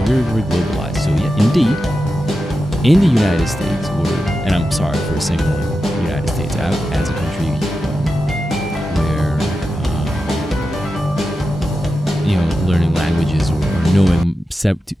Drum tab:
HH |o-o-o-o-o-o-o-o-|o-o-o-o-o-o-o-o-|o-o-o-o-o-o-o-o-|o-o-o-o-o-o-o-o-|
SD |----o-------o---|----o-------o---|----o-------o---|----o-------oo--|
BD |o-----o-o-o-----|o-----o-o-o---o-|------o-o-o-----|o-------o-o---o-|

HH |o-o-o-o-o-o-o-o-|o-o-o-o-o-o-o-o-|o-o-o-o-o-o-o-o-|o-o-o-o-o-o-o-o-|
SD |----o-------o---|----o-------o---|----o-------o---|----o-------oo--|
BD |------o-o-o-----|o-----o-o-o---o-|------o-o-o-----|o-------o-o---o-|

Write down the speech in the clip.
very, very globalized. So, yeah, indeed, in the United States, or and I'm sorry for singling United States out as a country um, where um, you know learning languages or, or knowing